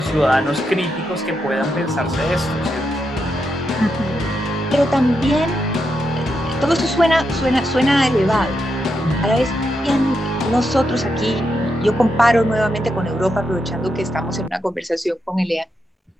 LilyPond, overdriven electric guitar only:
\new Staff \with { instrumentName = "Overdriven electric guitar" } { \clef bass \time 4/4 \key ees \mixolydian \tempo 4 = 116 <aes, ees aes ces' ees'>4 <ees aes ces' ees'>8 <aes ces' ees'>4. <aes, ees aes ces' ees'>8 <aes ces' ees'>8 | ees,4 des4 f,4 ees,4 | aes,4 ees,4 aes,4 ees,4 | ees,4 des4 f,4 ees,4 |
c4 ees,8 aes,8 c4 aes,4 | <ees, bes, ees g bes ees'>1~ | <ees, bes, ees g bes ees'>1 | }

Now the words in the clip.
ciudadanos críticos que puedan pensarse esto, ¿cierto? Pero también todo eso suena, suena, suena elevado. A la vez nosotros aquí, yo comparo nuevamente con Europa, aprovechando que estamos en una conversación con Elea,